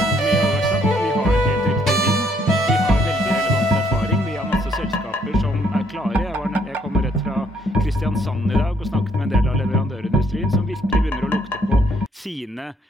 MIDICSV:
0, 0, Header, 1, 4, 480
1, 0, Start_track
1, 0, Tempo, 408441
1, 1478, Time_signature, 4, 2, 24, 8
1, 7223, Tempo, 397351
1, 14368, End_track
2, 0, Start_track
2, 0, Title_t, "Violin"
2, 0, Program_c, 0, 40
2, 0, Note_on_c, 0, 76, 92
2, 234, Note_off_c, 0, 76, 0
2, 249, Note_on_c, 0, 74, 92
2, 709, Note_off_c, 0, 74, 0
2, 730, Note_on_c, 0, 74, 71
2, 966, Note_off_c, 0, 74, 0
2, 977, Note_on_c, 0, 69, 72
2, 1067, Note_on_c, 0, 71, 59
2, 1084, Note_off_c, 0, 69, 0
2, 1125, Note_on_c, 0, 69, 71
2, 1143, Note_off_c, 0, 71, 0
2, 1353, Note_off_c, 0, 69, 0
2, 1468, Note_on_c, 0, 71, 72
2, 1923, Note_off_c, 0, 71, 0
2, 2188, Note_on_c, 0, 74, 106
2, 2643, Note_off_c, 0, 74, 0
2, 2925, Note_on_c, 0, 76, 91
2, 3149, Note_on_c, 0, 78, 90
2, 3167, Note_off_c, 0, 76, 0
2, 3340, Note_off_c, 0, 78, 0
2, 3340, Note_on_c, 0, 78, 64
2, 3395, Note_on_c, 0, 76, 100
2, 3412, Note_off_c, 0, 78, 0
2, 5076, Note_off_c, 0, 76, 0
2, 14368, End_track
3, 0, Start_track
3, 0, Title_t, "Taiko and cinematic ensemble drums"
3, 16, Note_on_c, 9, 48, 73
3, 133, Note_on_c, 9, 45, 88
3, 134, Note_off_c, 9, 48, 0
3, 137, Note_on_c, 9, 47, 95
3, 250, Note_off_c, 9, 45, 0
3, 254, Note_off_c, 9, 47, 0
3, 380, Note_on_c, 9, 45, 92
3, 381, Note_on_c, 9, 48, 56
3, 386, Note_on_c, 9, 47, 91
3, 497, Note_off_c, 9, 45, 0
3, 499, Note_off_c, 9, 48, 0
3, 500, Note_on_c, 9, 48, 73
3, 503, Note_off_c, 9, 47, 0
3, 504, Note_on_c, 9, 45, 67
3, 508, Note_on_c, 9, 47, 70
3, 617, Note_off_c, 9, 48, 0
3, 621, Note_off_c, 9, 45, 0
3, 621, Note_on_c, 9, 45, 72
3, 623, Note_off_c, 9, 47, 0
3, 623, Note_on_c, 9, 47, 77
3, 739, Note_off_c, 9, 45, 0
3, 741, Note_off_c, 9, 47, 0
3, 742, Note_on_c, 9, 45, 68
3, 751, Note_on_c, 9, 47, 70
3, 860, Note_off_c, 9, 45, 0
3, 863, Note_on_c, 9, 45, 79
3, 864, Note_off_c, 9, 47, 0
3, 864, Note_on_c, 9, 47, 62
3, 866, Note_on_c, 9, 48, 52
3, 980, Note_off_c, 9, 45, 0
3, 980, Note_on_c, 9, 45, 104
3, 982, Note_off_c, 9, 47, 0
3, 983, Note_off_c, 9, 48, 0
3, 986, Note_on_c, 9, 48, 75
3, 989, Note_on_c, 9, 47, 89
3, 1098, Note_off_c, 9, 45, 0
3, 1104, Note_off_c, 9, 48, 0
3, 1107, Note_off_c, 9, 47, 0
3, 1353, Note_on_c, 9, 48, 60
3, 1464, Note_on_c, 9, 45, 66
3, 1471, Note_off_c, 9, 48, 0
3, 1474, Note_on_c, 9, 48, 78
3, 1476, Note_on_c, 9, 47, 70
3, 1477, Note_on_c, 9, 41, 97
3, 1581, Note_off_c, 9, 45, 0
3, 1586, Note_on_c, 9, 45, 72
3, 1591, Note_off_c, 9, 47, 0
3, 1591, Note_on_c, 9, 47, 67
3, 1592, Note_off_c, 9, 48, 0
3, 1594, Note_off_c, 9, 41, 0
3, 1704, Note_off_c, 9, 45, 0
3, 1708, Note_off_c, 9, 47, 0
3, 1709, Note_on_c, 9, 45, 93
3, 1714, Note_on_c, 9, 47, 95
3, 1826, Note_off_c, 9, 45, 0
3, 1831, Note_off_c, 9, 47, 0
3, 1840, Note_on_c, 9, 48, 58
3, 1947, Note_on_c, 9, 45, 68
3, 1952, Note_on_c, 9, 47, 69
3, 1957, Note_off_c, 9, 48, 0
3, 1957, Note_on_c, 9, 48, 71
3, 2064, Note_off_c, 9, 45, 0
3, 2066, Note_off_c, 9, 47, 0
3, 2066, Note_on_c, 9, 47, 73
3, 2070, Note_on_c, 9, 45, 69
3, 2075, Note_off_c, 9, 48, 0
3, 2184, Note_off_c, 9, 47, 0
3, 2188, Note_off_c, 9, 45, 0
3, 2188, Note_on_c, 9, 45, 98
3, 2193, Note_on_c, 9, 47, 89
3, 2306, Note_off_c, 9, 45, 0
3, 2311, Note_off_c, 9, 47, 0
3, 2320, Note_on_c, 9, 48, 55
3, 2427, Note_on_c, 9, 47, 97
3, 2435, Note_on_c, 9, 45, 93
3, 2438, Note_off_c, 9, 48, 0
3, 2439, Note_on_c, 9, 48, 71
3, 2544, Note_off_c, 9, 47, 0
3, 2553, Note_off_c, 9, 45, 0
3, 2557, Note_off_c, 9, 48, 0
3, 2806, Note_on_c, 9, 48, 54
3, 2907, Note_on_c, 9, 47, 102
3, 2915, Note_on_c, 9, 45, 97
3, 2923, Note_off_c, 9, 48, 0
3, 2923, Note_on_c, 9, 48, 72
3, 3025, Note_off_c, 9, 47, 0
3, 3032, Note_off_c, 9, 45, 0
3, 3041, Note_off_c, 9, 48, 0
3, 3155, Note_on_c, 9, 47, 104
3, 3160, Note_on_c, 9, 45, 99
3, 3273, Note_off_c, 9, 47, 0
3, 3277, Note_off_c, 9, 45, 0
3, 3280, Note_on_c, 9, 48, 60
3, 3397, Note_off_c, 9, 48, 0
3, 3397, Note_on_c, 9, 47, 95
3, 3399, Note_on_c, 9, 45, 96
3, 3399, Note_on_c, 9, 48, 74
3, 3400, Note_on_c, 9, 41, 97
3, 3514, Note_off_c, 9, 47, 0
3, 3517, Note_off_c, 9, 45, 0
3, 3517, Note_off_c, 9, 48, 0
3, 3518, Note_off_c, 9, 41, 0
3, 3519, Note_on_c, 9, 45, 101
3, 3522, Note_on_c, 9, 47, 90
3, 3637, Note_off_c, 9, 45, 0
3, 3639, Note_off_c, 9, 47, 0
3, 3758, Note_on_c, 9, 48, 56
3, 3875, Note_off_c, 9, 48, 0
3, 3881, Note_on_c, 9, 48, 72
3, 3999, Note_off_c, 9, 48, 0
3, 4117, Note_on_c, 9, 45, 107
3, 4119, Note_on_c, 9, 47, 98
3, 4235, Note_off_c, 9, 45, 0
3, 4237, Note_off_c, 9, 47, 0
3, 4242, Note_on_c, 9, 48, 57
3, 4359, Note_off_c, 9, 48, 0
3, 4359, Note_on_c, 9, 45, 97
3, 4359, Note_on_c, 9, 47, 101
3, 4365, Note_on_c, 9, 48, 79
3, 4476, Note_off_c, 9, 45, 0
3, 4477, Note_off_c, 9, 47, 0
3, 4483, Note_off_c, 9, 48, 0
3, 4598, Note_on_c, 9, 45, 95
3, 4603, Note_on_c, 9, 41, 77
3, 4603, Note_on_c, 9, 47, 93
3, 4716, Note_off_c, 9, 45, 0
3, 4720, Note_off_c, 9, 47, 0
3, 4721, Note_off_c, 9, 41, 0
3, 4727, Note_on_c, 9, 48, 61
3, 4841, Note_on_c, 9, 45, 100
3, 4843, Note_on_c, 9, 47, 98
3, 4845, Note_off_c, 9, 48, 0
3, 4845, Note_on_c, 9, 48, 74
3, 4958, Note_off_c, 9, 45, 0
3, 4960, Note_off_c, 9, 47, 0
3, 4962, Note_off_c, 9, 48, 0
3, 5208, Note_on_c, 9, 48, 63
3, 5318, Note_on_c, 9, 37, 79
3, 5323, Note_off_c, 9, 48, 0
3, 5323, Note_on_c, 9, 48, 92
3, 5325, Note_on_c, 9, 41, 101
3, 5436, Note_off_c, 9, 37, 0
3, 5441, Note_off_c, 9, 48, 0
3, 5443, Note_off_c, 9, 41, 0
3, 5560, Note_on_c, 9, 37, 85
3, 5678, Note_off_c, 9, 37, 0
3, 5680, Note_on_c, 9, 48, 71
3, 5797, Note_off_c, 9, 48, 0
3, 5798, Note_on_c, 9, 37, 83
3, 5799, Note_on_c, 9, 48, 74
3, 5916, Note_off_c, 9, 37, 0
3, 5917, Note_off_c, 9, 48, 0
3, 6037, Note_on_c, 9, 37, 87
3, 6152, Note_on_c, 9, 48, 58
3, 6155, Note_off_c, 9, 37, 0
3, 6270, Note_off_c, 9, 48, 0
3, 6274, Note_on_c, 9, 41, 96
3, 6274, Note_on_c, 9, 48, 83
3, 6277, Note_on_c, 9, 45, 76
3, 6391, Note_off_c, 9, 41, 0
3, 6391, Note_off_c, 9, 48, 0
3, 6394, Note_off_c, 9, 45, 0
3, 6394, Note_on_c, 9, 45, 81
3, 6506, Note_off_c, 9, 45, 0
3, 6506, Note_on_c, 9, 45, 112
3, 6624, Note_off_c, 9, 45, 0
3, 6632, Note_on_c, 9, 48, 62
3, 6749, Note_off_c, 9, 48, 0
3, 6755, Note_on_c, 9, 48, 79
3, 6872, Note_off_c, 9, 48, 0
3, 7110, Note_on_c, 9, 48, 65
3, 7224, Note_off_c, 9, 48, 0
3, 7224, Note_on_c, 9, 48, 81
3, 7229, Note_on_c, 9, 41, 85
3, 7231, Note_on_c, 9, 37, 85
3, 7344, Note_off_c, 9, 48, 0
3, 7350, Note_off_c, 9, 41, 0
3, 7352, Note_off_c, 9, 37, 0
3, 7474, Note_on_c, 9, 37, 75
3, 7591, Note_on_c, 9, 48, 58
3, 7594, Note_off_c, 9, 37, 0
3, 7711, Note_off_c, 9, 48, 0
3, 7711, Note_on_c, 9, 48, 72
3, 7713, Note_on_c, 9, 37, 80
3, 7832, Note_off_c, 9, 48, 0
3, 7834, Note_off_c, 9, 37, 0
3, 7953, Note_on_c, 9, 37, 86
3, 8074, Note_off_c, 9, 37, 0
3, 8082, Note_on_c, 9, 48, 56
3, 8194, Note_on_c, 9, 41, 109
3, 8197, Note_off_c, 9, 48, 0
3, 8197, Note_on_c, 9, 47, 74
3, 8197, Note_on_c, 9, 48, 78
3, 8311, Note_off_c, 9, 47, 0
3, 8311, Note_on_c, 9, 47, 78
3, 8314, Note_off_c, 9, 41, 0
3, 8318, Note_off_c, 9, 48, 0
3, 8432, Note_off_c, 9, 47, 0
3, 8433, Note_on_c, 9, 47, 102
3, 8554, Note_off_c, 9, 47, 0
3, 8563, Note_on_c, 9, 48, 56
3, 8684, Note_off_c, 9, 48, 0
3, 8689, Note_on_c, 9, 48, 73
3, 8810, Note_off_c, 9, 48, 0
3, 9051, Note_on_c, 9, 48, 60
3, 9160, Note_on_c, 9, 45, 110
3, 9170, Note_off_c, 9, 48, 0
3, 9170, Note_on_c, 9, 41, 116
3, 9170, Note_on_c, 9, 48, 80
3, 9281, Note_off_c, 9, 45, 0
3, 9290, Note_off_c, 9, 41, 0
3, 9291, Note_off_c, 9, 48, 0
3, 9410, Note_on_c, 9, 45, 75
3, 9524, Note_off_c, 9, 45, 0
3, 9524, Note_on_c, 9, 45, 84
3, 9529, Note_on_c, 9, 48, 59
3, 9638, Note_off_c, 9, 45, 0
3, 9638, Note_on_c, 9, 45, 77
3, 9648, Note_off_c, 9, 48, 0
3, 9648, Note_on_c, 9, 48, 66
3, 9759, Note_off_c, 9, 45, 0
3, 9762, Note_on_c, 9, 45, 75
3, 9769, Note_off_c, 9, 48, 0
3, 9883, Note_off_c, 9, 45, 0
3, 9885, Note_on_c, 9, 45, 79
3, 10005, Note_off_c, 9, 45, 0
3, 10005, Note_on_c, 9, 45, 72
3, 10009, Note_on_c, 9, 48, 58
3, 10119, Note_off_c, 9, 45, 0
3, 10119, Note_on_c, 9, 45, 112
3, 10128, Note_on_c, 9, 41, 111
3, 10129, Note_off_c, 9, 48, 0
3, 10129, Note_on_c, 9, 48, 75
3, 10240, Note_off_c, 9, 45, 0
3, 10249, Note_off_c, 9, 41, 0
3, 10250, Note_off_c, 9, 48, 0
3, 10493, Note_on_c, 9, 48, 54
3, 10603, Note_on_c, 9, 45, 114
3, 10613, Note_off_c, 9, 48, 0
3, 10616, Note_on_c, 9, 48, 69
3, 10724, Note_off_c, 9, 45, 0
3, 10736, Note_off_c, 9, 48, 0
3, 10843, Note_on_c, 9, 45, 105
3, 10964, Note_off_c, 9, 45, 0
3, 10973, Note_on_c, 9, 48, 58
3, 11080, Note_on_c, 9, 45, 78
3, 11086, Note_on_c, 9, 47, 73
3, 11089, Note_on_c, 9, 41, 106
3, 11090, Note_off_c, 9, 48, 0
3, 11090, Note_on_c, 9, 48, 74
3, 11201, Note_off_c, 9, 45, 0
3, 11202, Note_on_c, 9, 45, 74
3, 11207, Note_off_c, 9, 47, 0
3, 11209, Note_on_c, 9, 47, 75
3, 11210, Note_off_c, 9, 41, 0
3, 11210, Note_off_c, 9, 48, 0
3, 11322, Note_off_c, 9, 45, 0
3, 11322, Note_on_c, 9, 45, 105
3, 11330, Note_off_c, 9, 47, 0
3, 11330, Note_on_c, 9, 47, 97
3, 11443, Note_off_c, 9, 45, 0
3, 11448, Note_on_c, 9, 48, 58
3, 11451, Note_off_c, 9, 47, 0
3, 11559, Note_on_c, 9, 45, 106
3, 11568, Note_off_c, 9, 48, 0
3, 11568, Note_on_c, 9, 48, 70
3, 11571, Note_on_c, 9, 47, 107
3, 11680, Note_off_c, 9, 45, 0
3, 11689, Note_off_c, 9, 48, 0
3, 11692, Note_off_c, 9, 47, 0
3, 11925, Note_on_c, 9, 48, 57
3, 12041, Note_on_c, 9, 45, 102
3, 12042, Note_on_c, 9, 41, 115
3, 12046, Note_off_c, 9, 48, 0
3, 12046, Note_on_c, 9, 47, 110
3, 12046, Note_on_c, 9, 48, 76
3, 12162, Note_off_c, 9, 45, 0
3, 12163, Note_off_c, 9, 41, 0
3, 12166, Note_off_c, 9, 47, 0
3, 12167, Note_off_c, 9, 48, 0
3, 12286, Note_on_c, 9, 48, 58
3, 12401, Note_on_c, 9, 45, 78
3, 12402, Note_on_c, 9, 47, 75
3, 12405, Note_off_c, 9, 48, 0
3, 12405, Note_on_c, 9, 48, 60
3, 12519, Note_off_c, 9, 45, 0
3, 12519, Note_on_c, 9, 45, 108
3, 12521, Note_off_c, 9, 47, 0
3, 12521, Note_on_c, 9, 47, 109
3, 12526, Note_off_c, 9, 48, 0
3, 12526, Note_on_c, 9, 48, 80
3, 12640, Note_off_c, 9, 45, 0
3, 12642, Note_off_c, 9, 47, 0
3, 12647, Note_off_c, 9, 48, 0
3, 12888, Note_on_c, 9, 48, 70
3, 12997, Note_on_c, 9, 37, 82
3, 13001, Note_off_c, 9, 48, 0
3, 13001, Note_on_c, 9, 48, 89
3, 13004, Note_on_c, 9, 41, 101
3, 13118, Note_off_c, 9, 37, 0
3, 13122, Note_off_c, 9, 48, 0
3, 13125, Note_off_c, 9, 41, 0
3, 13231, Note_on_c, 9, 37, 82
3, 13352, Note_off_c, 9, 37, 0
3, 13358, Note_on_c, 9, 48, 68
3, 13472, Note_on_c, 9, 37, 86
3, 13477, Note_off_c, 9, 48, 0
3, 13477, Note_on_c, 9, 48, 81
3, 13592, Note_off_c, 9, 37, 0
3, 13598, Note_off_c, 9, 48, 0
3, 13712, Note_on_c, 9, 37, 85
3, 13833, Note_off_c, 9, 37, 0
3, 13838, Note_on_c, 9, 48, 72
3, 13949, Note_on_c, 9, 45, 82
3, 13958, Note_on_c, 9, 41, 116
3, 13959, Note_off_c, 9, 48, 0
3, 13959, Note_on_c, 9, 48, 94
3, 14069, Note_off_c, 9, 45, 0
3, 14069, Note_on_c, 9, 45, 78
3, 14079, Note_off_c, 9, 41, 0
3, 14080, Note_off_c, 9, 48, 0
3, 14182, Note_off_c, 9, 45, 0
3, 14182, Note_on_c, 9, 45, 106
3, 14303, Note_off_c, 9, 45, 0
3, 14313, Note_on_c, 9, 48, 67
3, 14368, Note_off_c, 9, 48, 0
3, 14368, End_track
4, 0, Start_track
4, 0, Title_t, "Drums"
4, 16, Note_on_c, 9, 76, 46
4, 134, Note_off_c, 9, 76, 0
4, 503, Note_on_c, 9, 76, 58
4, 620, Note_off_c, 9, 76, 0
4, 750, Note_on_c, 9, 76, 40
4, 867, Note_off_c, 9, 76, 0
4, 990, Note_on_c, 9, 76, 37
4, 1108, Note_off_c, 9, 76, 0
4, 1475, Note_on_c, 9, 76, 56
4, 1593, Note_off_c, 9, 76, 0
4, 1958, Note_on_c, 9, 76, 43
4, 2076, Note_off_c, 9, 76, 0
4, 2434, Note_on_c, 9, 76, 59
4, 2551, Note_off_c, 9, 76, 0
4, 2676, Note_on_c, 9, 76, 45
4, 2793, Note_off_c, 9, 76, 0
4, 2917, Note_on_c, 9, 76, 42
4, 3035, Note_off_c, 9, 76, 0
4, 3399, Note_on_c, 9, 76, 63
4, 3517, Note_off_c, 9, 76, 0
4, 3880, Note_on_c, 9, 76, 50
4, 3998, Note_off_c, 9, 76, 0
4, 4359, Note_on_c, 9, 76, 64
4, 4477, Note_off_c, 9, 76, 0
4, 4600, Note_on_c, 9, 76, 42
4, 4718, Note_off_c, 9, 76, 0
4, 4843, Note_on_c, 9, 76, 44
4, 4960, Note_off_c, 9, 76, 0
4, 5321, Note_on_c, 9, 76, 69
4, 5438, Note_off_c, 9, 76, 0
4, 5563, Note_on_c, 9, 76, 46
4, 5680, Note_off_c, 9, 76, 0
4, 5798, Note_on_c, 9, 76, 48
4, 5915, Note_off_c, 9, 76, 0
4, 6272, Note_on_c, 9, 76, 61
4, 6389, Note_off_c, 9, 76, 0
4, 6631, Note_on_c, 9, 76, 46
4, 6748, Note_off_c, 9, 76, 0
4, 6748, Note_on_c, 9, 76, 49
4, 6866, Note_off_c, 9, 76, 0
4, 6986, Note_on_c, 9, 76, 46
4, 7104, Note_off_c, 9, 76, 0
4, 7223, Note_on_c, 9, 76, 68
4, 7343, Note_off_c, 9, 76, 0
4, 7464, Note_on_c, 9, 76, 52
4, 7585, Note_off_c, 9, 76, 0
4, 7591, Note_on_c, 9, 76, 46
4, 7708, Note_off_c, 9, 76, 0
4, 7708, Note_on_c, 9, 76, 49
4, 7829, Note_off_c, 9, 76, 0
4, 8193, Note_on_c, 9, 76, 56
4, 8313, Note_off_c, 9, 76, 0
4, 8557, Note_on_c, 9, 76, 47
4, 8675, Note_off_c, 9, 76, 0
4, 8675, Note_on_c, 9, 76, 43
4, 8795, Note_off_c, 9, 76, 0
4, 8916, Note_on_c, 9, 76, 44
4, 9036, Note_off_c, 9, 76, 0
4, 9158, Note_on_c, 9, 76, 63
4, 9278, Note_off_c, 9, 76, 0
4, 9400, Note_on_c, 9, 76, 43
4, 9521, Note_off_c, 9, 76, 0
4, 9524, Note_on_c, 9, 76, 42
4, 9643, Note_off_c, 9, 76, 0
4, 9643, Note_on_c, 9, 76, 45
4, 9764, Note_off_c, 9, 76, 0
4, 10126, Note_on_c, 9, 76, 59
4, 10247, Note_off_c, 9, 76, 0
4, 10605, Note_on_c, 9, 76, 45
4, 10726, Note_off_c, 9, 76, 0
4, 10841, Note_on_c, 9, 76, 45
4, 10961, Note_off_c, 9, 76, 0
4, 11081, Note_on_c, 9, 76, 60
4, 11202, Note_off_c, 9, 76, 0
4, 11322, Note_on_c, 9, 76, 46
4, 11443, Note_off_c, 9, 76, 0
4, 11446, Note_on_c, 9, 76, 45
4, 11565, Note_off_c, 9, 76, 0
4, 11565, Note_on_c, 9, 76, 49
4, 11686, Note_off_c, 9, 76, 0
4, 12048, Note_on_c, 9, 76, 56
4, 12168, Note_off_c, 9, 76, 0
4, 12406, Note_on_c, 9, 76, 47
4, 12520, Note_off_c, 9, 76, 0
4, 12520, Note_on_c, 9, 76, 39
4, 12640, Note_off_c, 9, 76, 0
4, 12761, Note_on_c, 9, 76, 44
4, 12882, Note_off_c, 9, 76, 0
4, 13000, Note_on_c, 9, 76, 65
4, 13121, Note_off_c, 9, 76, 0
4, 13238, Note_on_c, 9, 76, 47
4, 13357, Note_off_c, 9, 76, 0
4, 13357, Note_on_c, 9, 76, 47
4, 13478, Note_off_c, 9, 76, 0
4, 13479, Note_on_c, 9, 76, 47
4, 13599, Note_off_c, 9, 76, 0
4, 13951, Note_on_c, 9, 76, 60
4, 14072, Note_off_c, 9, 76, 0
4, 14303, Note_on_c, 9, 76, 46
4, 14368, Note_off_c, 9, 76, 0
4, 14368, End_track
0, 0, End_of_file